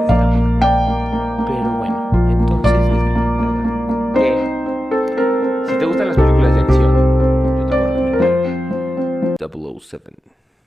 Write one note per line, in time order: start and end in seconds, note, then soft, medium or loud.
0.00 0.10 A#3 soft
0.00 0.12 F4 medium
0.00 0.12 A#4 medium
0.00 0.12 C5 medium
0.00 0.10 D5 medium
0.00 0.12 D#5 medium
0.09 1.83 A#1 medium
0.09 0.33 A#3 medium
0.09 0.61 D5 medium
0.09 0.62 F5 medium
0.35 0.59 A#3 soft
0.61 0.86 A#3 soft
0.61 2.61 D5 medium
0.61 2.70 G5 loud
0.87 1.11 A#3 soft
1.12 1.37 A#3 soft
1.38 1.60 A#3 soft
1.62 1.87 A#3 soft
1.88 2.38 A#3 soft
2.12 2.56 A#1 medium
2.12 2.64 F4 medium
2.39 2.64 A#3 soft
2.64 4.15 A#1 medium
2.64 2.89 A#3 soft
2.64 4.12 F4 medium
2.64 4.20 D5 medium
2.91 3.14 A#3 soft
3.15 3.37 A#3 soft
3.39 3.63 A#3 soft
3.64 3.87 A#3 soft
3.89 4.14 A#3 soft
4.14 5.87 C2 medium
4.14 4.40 C4 medium
4.14 6.14 D#4 medium
4.14 4.93 C5 medium
4.41 4.64 C4 soft
4.66 4.90 C4 soft
4.91 5.16 C4 soft
4.91 5.17 A4 medium
5.17 5.41 C4 soft
5.17 5.69 A#4 medium
5.42 5.66 C4 soft
5.68 5.92 C4 soft
5.68 6.20 C5 medium
5.93 6.41 C4 soft
6.17 6.60 C2 medium
6.17 8.17 D#4 soft
6.17 6.67 G4 medium
6.17 6.70 A4 medium
6.43 6.68 C4 soft
6.68 8.20 C2 medium
6.68 6.93 C4 soft
6.68 7.73 G4 medium
6.94 7.18 C4 soft
7.20 7.43 C4 medium
7.44 7.69 C4 soft
7.70 7.94 C4 soft
7.70 8.16 D5 medium
7.95 8.20 C4 soft
8.13 8.20 A#4 medium
8.20 9.37 F2 medium
8.20 8.69 F3 medium
8.20 9.37 F4 medium
8.20 9.37 C5 medium
8.45 8.96 C4 soft
8.71 9.21 F3 soft
8.97 9.37 C4 soft
9.22 9.37 F3 soft